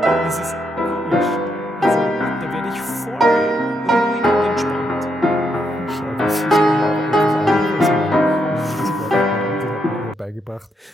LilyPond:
<<
  \new Staff \with { instrumentName = "Upright piano" } { \time 6/8 \key g \major \tempo 4. = 59 <g' b' e''>4. <f b d' f'>4 <g ais dis' g'>8~ | \key c \minor <g ais dis' g'>4. <bes ees' bes'>4 <bes bes'>8 | <aes c' aes'>4. <f aes f'>4 r8 | r8 <aes ees' aes'>4 <aes aes'>8 <g g'>8 <f f'>8 |
<ees g c' ees'>4 r8 <g b d' g'>4 r8 | }
  \new Staff \with { instrumentName = "Upright piano" } { \clef bass \time 6/8 \key g \major <e,, e,>4 <g b e'>8 <g,, g,>4 <b, f'>8 | \key c \minor <c, c>8 g8 c8 g8 c8 g8 | <f,, f,>8 c8 f,8 c8 f,8 c8 | <aes,, aes,>8 ees8 aes,8 ees8 aes,8 ees8 |
<g,, g,>8 ees8 g,8 <g,, g,>8 d8 f8 | }
>>